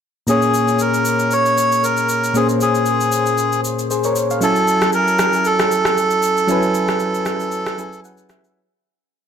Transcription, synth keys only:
0.27 A#2 A#3 C#4 G#4
0.31 C#5
2.34 A#2 A#3 C#4 G#4
2.38 C5
3.91 G#4 C5
4.05 A#4 C#5
4.31 C#5 F5
4.40 F#3 C#4 E4 G#5
4.45 A5
6.47 F#3 C#4 E4 G#5
6.52 B4
7.78 F#3 C#4 E4 G#4 B4 G#5
8.05 F#5
8.31 E5

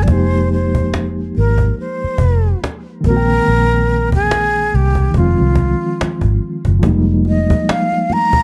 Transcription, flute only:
0.03 D5
0.11 C5
0.53 C5
1.38 A#4
1.80 C5
3.06 A#4
4.15 G#4
4.75 G4
5.17 F4
7.28 D#5
7.71 F5
8.13 A#5

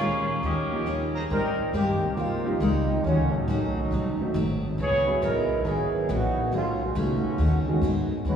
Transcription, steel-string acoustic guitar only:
0.00 A#2 G#3 C#4 F4
0.43 D#3 G3 C#4 F4
0.86 D#3 G3 C#4 F4
1.30 G#3 C4 G4 A#4
1.74 G#3 C4 G4 A#4
2.17 G#3 C4 G4 A#4
2.61 G#3 C4 G4 A#4
3.05 D#3 A3 C#4 F#4
3.49 D#3 A3 C#4 F#4
3.92 G#2 F#3 A3 C4
4.34 G#2 F#3 A3 C4
4.78 C#3 E3 B3 D#4
5.23 C#3 E3 B3 D#4
5.65 C#3 E3 B3 D#4
6.09 C#3 E3 B3 D#4
6.52 B2 A3 D#4 G#4
6.95 B2 A3 D#4 G#4
7.38 B2 A3 D#4 G#4
7.83 B2 A3 D#4 G#4
8.25 E3 G#3 C#4 F#4

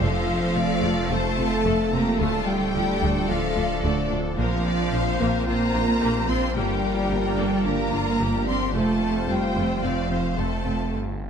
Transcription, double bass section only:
0.02 F1
0.56 F1
0.84 F1
1.11 F1
1.39 F1
1.66 F1
1.94 F1
2.21 D2
2.75 D2
3.02 D2
3.29 D2
3.57 D2
3.84 D2
4.12 D2
4.39 A#1
4.93 A#1
5.20 A#1
5.48 A#1
5.75 A#1
6.03 A#1
6.30 A#1
6.57 G1
7.11 G1
7.39 G1
7.66 G1
7.93 G1
8.20 G1
8.47 G1
8.74 F1
9.29 F1
9.57 F1
9.84 F1
10.11 F1
10.38 F1
10.65 F1

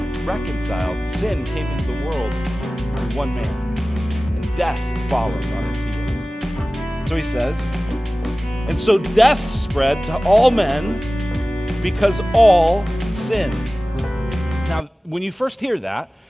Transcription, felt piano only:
Already playing: B3
0.00 D4 F#4
0.29 B3 D4
0.34 F#4
0.76 B3
0.81 D4
0.85 F#4
2.60 C3 A3
2.65 B3
2.93 C3 A3
2.97 B3
3.39 C3
3.43 A3
3.48 B3
5.24 C3 A3
5.29 B3
5.58 C3 A3
5.63 B3
6.06 C3 A3
6.10 B3
6.56 C3 A3
6.60 D4
7.89 B3 D4
7.93 F#4
8.22 B3 D4
8.27 F#4
8.67 B3
8.71 D4 F#4
10.52 B3 D4
10.57 F#4
10.85 B3 D4
10.89 F#4
11.31 B3
11.35 D4
11.40 F#4
13.16 C3 A3
13.20 B3
13.48 C3 A3
13.53 B3
13.94 C3
13.99 A3
14.04 B4

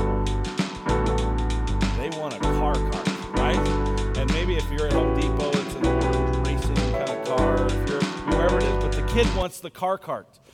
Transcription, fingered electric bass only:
Already playing: G1
0.76 muted fingered electric bass stroke
0.88 A1
1.69 G1
2.43 G1
3.23 muted fingered electric bass stroke
3.36 G1
4.16 A1
4.29 G1
4.60 E1
4.90 A1
5.71 muted fingered electric bass stroke
5.84 B1
6.64 A1
7.38 G1
8.19 muted fingered electric bass stroke
8.31 G1
9.11 A1
9.24 G1

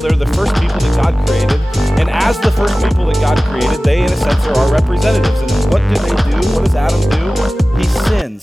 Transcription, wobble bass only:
0.46 G1
1.97 G1
2.57 G1
2.80 A#1
3.38 G1
4.21 G1
5.95 G1
7.13 G1
7.96 G1

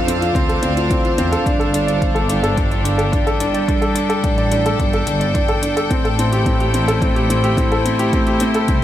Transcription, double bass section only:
Already playing: F2
0.35 D2
0.64 D2
1.19 E2
1.46 G1
4.24 A1
4.79 G1
5.08 G1
5.91 A1
8.69 C2

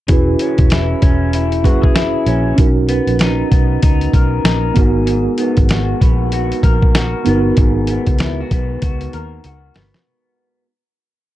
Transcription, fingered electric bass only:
0.09 E1
0.58 E1
1.02 E1
1.64 F#1
2.26 A#1
2.58 B1
3.07 A#1
3.52 B1
3.83 C#2
4.13 B1
4.44 A#1
4.76 G#1
5.57 G#1
6.01 A#1
6.63 A#1
7.26 G1
7.57 G#1
8.07 C#2
8.51 B1
8.82 C#2
9.14 D#2
9.45 C#2
9.76 G1

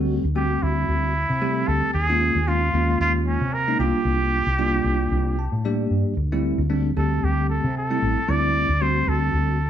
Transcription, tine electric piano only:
Already playing: G3 A3 C4 F#4
0.36 G3 A3 C4 F#4
1.42 G3 A3 C4 G4
2.10 G#3 A#3 C#4 F4
2.48 G#3 A#3 C#4 F4
2.74 G#3 A#3 C#4 F4
3.68 G#3 A#3 C#4 D#4
3.80 G3 A#3 D4 F4
4.59 G3 A#3 D4 F4
5.39 A5
5.65 G3 A#3 D4 G4 D5
6.32 G3 A3 C4 E4
6.70 G3 A3 C4 D4
6.97 G3 A3 C4 G4
7.91 G3 A3 C4 E4
8.28 G3 A3 C4 E4
8.82 G3 A3 C4 F#4

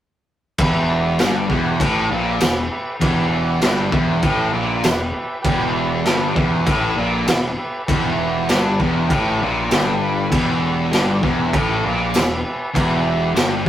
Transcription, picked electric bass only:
0.59 E1
1.19 G1
1.50 E1
1.80 A1
2.10 A#1
2.40 E1
3.02 E1
3.62 G1
3.93 E1
4.23 A1
4.55 A#1
4.86 E1
5.45 E1
6.07 G1
6.36 E1
6.66 A1
6.96 A#1
7.26 E1
7.89 E1
8.49 G1
8.80 E1
9.10 A1
9.41 A#1
9.70 G1
10.32 E1
10.92 G1
11.23 E1
11.53 A1
11.85 A#1
12.16 E1
12.75 E1
13.37 G1

